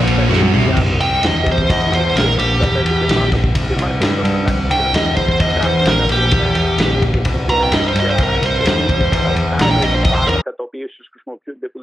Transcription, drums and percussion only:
0.07 ride medium
0.33 snare medium
0.42 high tom medium
0.54 mid tom loud
0.65 floor tom medium
0.77 kick loud
0.77 crash medium
1.01 ride medium
1.23 snare loud
1.23 ride medium
1.46 kick medium
1.46 ride medium
1.58 kick medium
1.70 kick loud
1.70 ride medium
1.93 ride medium
2.17 snare loud
2.17 ride medium
2.39 ride medium
2.63 kick medium
2.63 ride medium
2.86 ride medium
3.09 snare medium
3.09 ride medium
3.32 kick medium
3.32 snare soft
3.32 ride medium
3.44 kick medium
3.55 kick loud
3.55 ride loud
3.79 ride medium
4.02 snare loud
4.02 ride medium
4.25 ride medium
4.48 kick medium
4.48 ride medium
4.71 ride medium
4.94 snare loud
4.94 ride medium
5.16 kick medium
5.16 ride medium
5.29 kick medium
5.40 kick medium
5.40 ride loud
5.62 ride medium
5.86 snare loud
5.86 ride medium
6.09 ride medium
6.31 kick loud
6.31 ride medium
6.55 ride medium
6.78 snare loud
6.78 ride medium
7.02 kick medium
7.02 ride medium
7.14 kick medium
7.25 kick loud
7.25 ride medium
7.49 ride medium
7.72 snare loud
7.72 ride medium
7.96 ride medium
8.18 kick loud
8.18 ride medium
8.43 ride medium
8.66 snare loud
8.66 ride medium
8.89 kick medium
8.89 ride medium
9.01 kick medium
9.12 kick medium
9.12 ride loud
9.36 ride medium
9.59 snare loud
9.59 ride medium
9.82 ride medium
10.05 kick loud
10.05 ride medium
10.29 ride medium

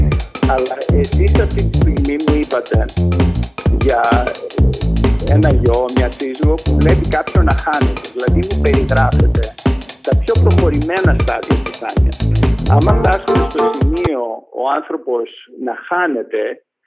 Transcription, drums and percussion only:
0.12 kick medium
0.12 cross-stick medium
0.12 closed hi-hat soft
0.20 closed hi-hat loud
0.35 cross-stick soft
0.35 closed hi-hat medium
0.43 kick loud
0.43 snare loud
0.58 cross-stick medium
0.58 closed hi-hat soft
0.66 closed hi-hat loud
0.81 closed hi-hat medium
0.89 kick loud
1.04 closed hi-hat soft
1.12 closed hi-hat loud
1.27 closed hi-hat medium
1.35 kick loud
1.35 snare loud
1.50 closed hi-hat soft
1.58 closed hi-hat loud
1.73 closed hi-hat medium
1.81 kick loud
1.97 kick medium
1.97 closed hi-hat soft
2.04 closed hi-hat loud
2.20 closed hi-hat medium
2.27 kick loud
2.27 snare loud
2.43 closed hi-hat soft
2.51 closed hi-hat loud
2.66 closed hi-hat medium
2.74 kick loud
2.89 closed hi-hat soft
2.97 closed hi-hat loud
3.12 cross-stick soft
3.12 closed hi-hat medium
3.20 kick loud
3.20 snare loud
3.35 closed hi-hat soft
3.43 closed hi-hat loud
3.58 cross-stick medium
3.58 closed hi-hat medium
3.66 kick loud
3.81 kick medium
3.81 cross-stick medium
3.81 closed hi-hat soft
3.89 closed hi-hat loud
4.04 cross-stick soft
4.04 closed hi-hat medium
4.12 kick loud
4.12 snare loud
4.27 cross-stick medium
4.27 closed hi-hat soft
4.35 closed hi-hat loud
4.50 closed hi-hat medium
4.58 kick loud
4.74 closed hi-hat medium
4.81 closed hi-hat loud
4.97 closed hi-hat medium
5.04 kick loud
5.04 snare loud
5.20 closed hi-hat soft
5.27 closed hi-hat medium
5.43 closed hi-hat medium
5.51 kick loud
5.66 kick medium
5.66 closed hi-hat soft
5.74 closed hi-hat loud
5.89 closed hi-hat medium
5.97 kick loud
5.97 snare loud
6.12 closed hi-hat medium
6.20 closed hi-hat loud
6.35 closed hi-hat medium
6.43 kick loud
6.58 closed hi-hat soft
6.66 closed hi-hat loud
6.81 cross-stick soft
6.81 closed hi-hat medium
6.89 kick loud
6.89 snare loud
7.04 closed hi-hat soft
7.12 closed hi-hat loud
7.27 cross-stick medium
7.27 closed hi-hat medium
7.35 kick loud
7.50 kick medium
7.50 cross-stick soft
7.50 closed hi-hat soft
7.58 closed hi-hat loud
7.73 cross-stick soft
7.73 closed hi-hat medium
7.81 kick loud
7.81 snare loud
7.97 cross-stick medium
7.97 closed hi-hat medium
8.04 closed hi-hat loud
8.20 closed hi-hat medium
8.27 kick loud
8.43 closed hi-hat medium
8.51 closed hi-hat loud
8.66 closed hi-hat medium
8.74 kick loud
8.74 snare loud
8.89 closed hi-hat soft
8.97 closed hi-hat loud
9.12 closed hi-hat medium
9.20 kick loud
9.35 kick medium
9.35 closed hi-hat soft
9.43 closed hi-hat loud
9.58 closed hi-hat medium
9.66 kick loud
9.66 snare loud
9.82 closed hi-hat medium
9.89 closed hi-hat loud
10.05 closed hi-hat medium
10.12 kick loud
10.28 closed hi-hat medium
10.35 closed hi-hat loud
10.51 cross-stick soft
10.51 closed hi-hat medium
10.58 kick loud
10.58 snare loud
10.74 closed hi-hat soft
10.81 closed hi-hat loud
10.97 cross-stick soft
10.97 closed hi-hat medium
11.04 kick loud
11.20 kick medium
11.20 cross-stick medium
11.20 closed hi-hat soft
11.28 closed hi-hat loud
11.43 cross-stick soft
11.43 closed hi-hat medium
11.51 kick loud
11.51 snare loud
11.66 cross-stick medium
11.66 closed hi-hat medium
11.74 closed hi-hat loud
11.89 closed hi-hat medium
11.97 kick loud
12.12 closed hi-hat medium
12.20 closed hi-hat loud
12.35 closed hi-hat medium
12.43 kick loud
12.43 snare loud
12.58 closed hi-hat soft
12.66 closed hi-hat loud
12.81 closed hi-hat medium
12.89 kick loud
13.04 kick medium
13.04 closed hi-hat soft
13.12 closed hi-hat loud
13.27 closed hi-hat medium
13.35 kick loud
13.35 snare loud
13.51 closed hi-hat medium
13.58 closed hi-hat loud
13.74 closed hi-hat medium
13.81 kick loud
13.97 closed hi-hat medium

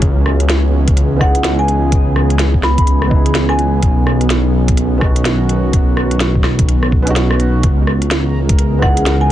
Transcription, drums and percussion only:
0.02 kick loud
0.02 closed hi-hat medium
0.26 cross-stick medium
0.40 closed hi-hat soft
0.49 snare loud
0.49 closed hi-hat medium
0.88 kick loud
0.88 closed hi-hat medium
0.97 closed hi-hat medium
1.21 kick loud
1.21 cross-stick medium
1.35 closed hi-hat medium
1.44 snare loud
1.44 closed hi-hat medium
1.68 closed hi-hat soft
1.92 kick loud
1.92 closed hi-hat medium
2.16 cross-stick medium
2.30 closed hi-hat soft
2.39 snare medium
2.39 closed hi-hat medium
2.54 kick medium
2.63 cross-stick medium
2.63 snare medium
2.78 kick loud
2.78 closed hi-hat medium
2.87 closed hi-hat medium
3.02 cross-stick medium
3.11 kick loud
3.26 closed hi-hat medium
3.35 snare loud
3.35 closed hi-hat medium
3.49 cross-stick medium
3.59 closed hi-hat soft
3.82 kick loud
3.82 closed hi-hat medium
4.07 cross-stick medium
4.21 closed hi-hat soft
4.30 snare loud
4.30 closed hi-hat medium
4.68 kick loud
4.68 closed hi-hat medium
4.77 closed hi-hat medium
5.01 kick loud
5.01 cross-stick medium
5.16 closed hi-hat medium
5.25 snare loud
5.25 closed hi-hat medium
5.49 closed hi-hat soft
5.73 kick loud
5.73 closed hi-hat medium
5.97 cross-stick medium
6.11 closed hi-hat soft
6.20 snare loud
6.20 closed hi-hat medium
6.35 kick medium
6.44 cross-stick medium
6.44 snare medium
6.59 kick loud
6.59 closed hi-hat medium
6.69 closed hi-hat medium
6.83 cross-stick medium
6.92 kick loud
7.07 closed hi-hat medium
7.16 snare loud
7.16 closed hi-hat medium
7.31 cross-stick medium
7.40 closed hi-hat soft
7.63 kick loud
7.63 closed hi-hat medium
7.87 cross-stick medium
8.02 closed hi-hat soft
8.11 snare loud
8.11 closed hi-hat medium
8.49 kick loud
8.49 closed hi-hat medium
8.59 closed hi-hat medium
8.82 kick loud
8.82 cross-stick medium
8.97 closed hi-hat medium
9.06 snare loud
9.06 closed hi-hat medium

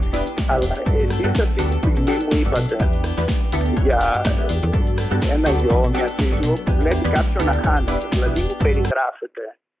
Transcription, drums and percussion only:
0.03 closed hi-hat soft
0.14 open hi-hat loud
0.27 closed hi-hat soft
0.38 kick loud
0.38 snare loud
0.38 closed hi-hat medium
0.51 closed hi-hat soft
0.62 open hi-hat loud
0.76 closed hi-hat medium
0.86 kick loud
0.86 closed hi-hat medium
1.00 closed hi-hat soft
1.10 cross-stick medium
1.10 open hi-hat loud
1.35 kick loud
1.35 snare loud
1.35 closed hi-hat medium
1.59 open hi-hat loud
1.72 closed hi-hat soft
1.83 kick loud
1.83 closed hi-hat medium
1.96 closed hi-hat soft
2.07 open hi-hat loud
2.21 closed hi-hat soft
2.31 kick loud
2.31 snare loud
2.31 closed hi-hat medium
2.45 closed hi-hat soft
2.56 open hi-hat loud
2.69 closed hi-hat soft
2.80 kick loud
2.80 closed hi-hat medium
2.93 closed hi-hat soft
3.04 cross-stick medium
3.04 open hi-hat loud
3.17 snare soft
3.28 kick loud
3.28 snare loud
3.28 closed hi-hat medium
3.52 open hi-hat loud
3.66 closed hi-hat soft
3.77 kick loud
3.77 closed hi-hat medium
3.90 closed hi-hat soft
4.01 open hi-hat loud
4.14 closed hi-hat soft
4.25 kick loud
4.25 snare loud
4.25 closed hi-hat medium
4.39 closed hi-hat soft
4.49 open hi-hat loud
4.63 closed hi-hat soft
4.73 kick loud
4.73 closed hi-hat medium
4.87 closed hi-hat soft
4.98 cross-stick medium
4.98 open hi-hat loud
5.22 kick loud
5.22 snare loud
5.22 closed hi-hat medium
5.46 open hi-hat loud
5.60 closed hi-hat soft
5.70 kick loud
5.70 closed hi-hat medium
5.84 closed hi-hat soft
5.95 open hi-hat loud
6.08 closed hi-hat soft
6.19 kick loud
6.19 snare loud
6.19 closed hi-hat medium
6.32 closed hi-hat soft
6.43 open hi-hat loud
6.57 closed hi-hat soft
6.67 kick loud
6.67 closed hi-hat medium
6.81 closed hi-hat medium
6.91 cross-stick medium
6.91 open hi-hat loud
7.05 snare soft
7.16 kick loud
7.16 snare loud
7.16 closed hi-hat medium
7.40 open hi-hat loud
7.53 closed hi-hat soft
7.64 kick loud
7.64 closed hi-hat medium
7.77 closed hi-hat soft
7.88 open hi-hat loud
8.02 closed hi-hat soft
8.12 kick loud
8.12 snare loud
8.12 closed hi-hat medium
8.26 closed hi-hat soft
8.36 open hi-hat loud
8.50 closed hi-hat medium
8.61 kick loud
8.61 closed hi-hat medium
8.74 closed hi-hat medium
8.85 cross-stick medium
8.85 open hi-hat loud

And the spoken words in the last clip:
Αλλά εσείς αυτή τη στιγμή μου είπατε για ένα γιο, μια σύζυγο που βλέπει κάποιον να χάνεται. Δηλαδή μου περιγράφεται